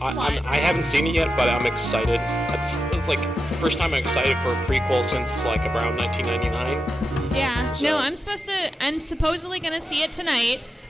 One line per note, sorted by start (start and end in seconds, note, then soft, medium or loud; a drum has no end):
0.00 0.22 B1 loud
0.08 0.22 A#3 medium
0.08 0.22 D#4 medium
0.08 0.23 F#4 medium
0.08 closed hi-hat loud
0.28 0.66 C#2 loud
0.28 kick loud
0.45 0.53 B3 medium
0.45 0.53 B4 medium
0.51 0.65 G#3 medium
0.51 0.96 A#3 loud
0.51 0.66 C#4 medium
0.51 0.67 F4 loud
0.51 0.97 F#4 loud
0.51 0.96 A#4 loud
0.51 closed hi-hat loud
0.72 0.94 A#1 medium
0.72 cross-stick loud
0.96 1.14 B1 medium
0.96 1.09 G#3 medium
0.96 1.10 C#4 medium
0.96 1.10 F4 medium
0.96 closed hi-hat loud
1.17 1.54 C#2 loud
1.17 1.81 G#3 loud
1.17 1.81 F4 medium
1.17 1.81 G#4 loud
1.17 kick loud
1.40 1.53 G#3 medium
1.40 1.54 C#4 medium
1.40 1.54 F4 medium
1.40 closed hi-hat loud
1.60 1.98 G#1 medium
1.60 cross-stick loud
1.84 2.06 F#3 medium
1.84 1.97 G#3 medium
1.84 1.98 C#4 medium
1.84 2.05 D#4 medium
1.84 1.98 F4 medium
1.84 2.06 F#4 loud
1.84 closed hi-hat loud
2.05 2.42 A#1 loud
2.05 2.73 F3 loud
2.05 2.73 D4 medium
2.05 2.73 F4 loud
2.05 kick loud
2.28 2.41 D4 medium
2.28 2.42 F4 medium
2.28 2.42 A#4 medium
2.28 closed hi-hat medium
2.49 2.86 D2 medium
2.49 cross-stick loud
2.72 3.62 D3 medium
2.72 3.61 A#3 medium
2.72 2.85 D4 medium
2.72 3.62 D4 medium
2.72 2.86 F4 medium
2.72 2.86 A#4 medium
2.72 closed hi-hat loud
2.93 3.30 F2 medium
2.93 kick loud
3.16 3.30 D4 medium
3.16 3.30 F4 medium
3.16 3.30 A#4 medium
3.16 closed hi-hat loud
3.37 3.74 D2 medium
3.37 snare medium
3.51 snare medium
3.60 3.73 D4 medium
3.60 3.74 F4 loud
3.60 3.74 A#4 medium
3.66 snare loud
3.80 4.18 D#2 loud
3.80 kick loud
3.80 crash loud
4.04 4.65 A#3 loud
4.04 4.17 D#4 medium
4.04 4.18 F#4 loud
4.04 4.65 F#4 medium
4.04 4.65 A#4 loud
4.04 4.18 A#4 loud
4.04 cross-stick medium
4.04 closed hi-hat loud
4.25 4.62 F2 medium
4.25 cross-stick loud
4.48 4.61 D#4 medium
4.48 4.61 F#4 medium
4.48 4.62 A#4 medium
4.48 closed hi-hat loud
4.68 5.06 F#2 medium
4.68 5.37 G#3 loud
4.68 5.37 D#4 medium
4.68 5.37 G#4 loud
4.68 kick loud
4.92 5.05 D#4 medium
4.92 5.05 F#4 medium
4.92 5.06 A#4 medium
4.92 closed hi-hat medium
5.11 5.49 C#2 medium
5.11 cross-stick loud
5.35 5.56 F#3 medium
5.35 5.49 D#4 medium
5.35 5.57 D#4 medium
5.35 5.49 F#4 medium
5.35 5.56 F#4 loud
5.35 5.50 A#4 medium
5.35 closed hi-hat loud
5.56 5.93 D#2 loud
5.56 5.97 F#3 medium
5.56 5.98 D#4 medium
5.56 5.97 F#4 medium
5.56 kick loud
5.79 5.93 D#4 medium
5.79 5.93 F#4 medium
5.79 5.94 A#4 medium
5.79 closed hi-hat medium
6.00 6.37 F2 loud
6.00 6.24 G#3 medium
6.00 6.24 D#4 medium
6.00 6.24 G#4 medium
6.00 cross-stick loud
6.23 7.12 F#3 medium
6.23 6.37 D#4 medium
6.23 7.12 D#4 medium
6.23 6.37 F#4 medium
6.23 7.12 F#4 medium
6.23 6.38 A#4 medium
6.23 closed hi-hat loud
6.43 6.81 D#2 medium
6.43 kick loud
6.67 6.80 D#4 medium
6.67 6.81 F#4 medium
6.67 6.81 A#4 medium
6.67 closed hi-hat medium
6.87 7.24 C#2 medium
6.87 snare medium
7.02 snare medium
7.11 7.24 D#4 medium
7.11 7.24 F#4 medium
7.11 7.25 A#4 medium
7.16 floor tom loud
7.30 7.45 D#2 loud
7.30 7.45 D#3 medium
7.30 7.45 D#4 medium
7.30 7.46 F#4 medium
7.30 7.46 A#4 loud
7.30 kick loud
7.30 snare medium
7.55 7.74 D#2 loud
7.55 7.74 D#3 medium
7.55 7.67 D#4 medium
7.55 7.74 D#4 loud
7.55 7.67 F#4 medium
7.55 7.68 A#4 medium
7.55 kick loud
7.55 crash medium